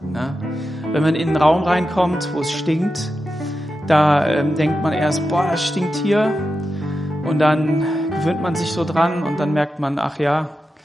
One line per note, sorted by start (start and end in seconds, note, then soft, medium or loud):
0.00 0.27 F#2 medium
0.00 0.84 D3 medium
0.00 0.42 C4 soft
0.00 0.41 D4 soft
0.28 0.42 G#2 medium
0.41 1.27 A2 medium
0.41 2.11 C4 soft
0.41 0.83 E4 soft
0.41 0.83 B4 soft
0.84 1.69 A3 medium
0.84 1.69 E4 medium
1.27 2.13 E2 medium
1.27 1.98 G4 medium
1.69 2.12 A3 medium
1.69 2.12 A4 loud
1.98 2.11 E4 soft
2.12 4.23 D3 medium
2.12 2.41 B4 loud
2.42 3.68 A4 medium
2.54 3.40 D4 medium
2.82 3.25 F#4 soft
2.97 3.80 A2 medium
3.26 3.81 F#4 soft
3.40 4.28 D4 medium
3.69 3.85 A4 soft
3.82 4.67 G2 medium
4.25 5.08 D3 medium
4.25 4.66 E4 medium
4.66 5.50 G2 medium
4.66 4.94 G4 medium
4.94 5.09 F#4 medium
5.09 5.49 D3 medium
5.09 5.37 E4 medium
5.37 5.52 G4 medium
5.51 6.80 D3 medium
5.51 5.80 B4 loud
5.82 6.38 A4 medium
5.94 6.35 D4 medium
6.24 7.24 G4 medium
6.38 7.22 G2 medium
6.38 7.22 B3 soft
6.81 7.65 D3 medium
7.10 7.22 A4 soft
7.23 7.66 C3 medium
7.23 8.38 A3 soft
7.23 7.93 D4 soft
7.23 7.66 E4 soft
7.65 8.92 E3 medium
7.65 8.10 E4 medium
7.95 8.93 D4 soft
8.09 8.78 G2 medium
8.09 8.53 G4 medium
8.38 9.00 A3 soft
8.52 8.80 A2 medium
8.52 8.96 A4 loud
8.79 8.94 G2 medium
8.94 9.35 F#3 medium
8.94 9.23 B4 loud
9.25 9.63 A4 medium
9.35 9.63 G3 medium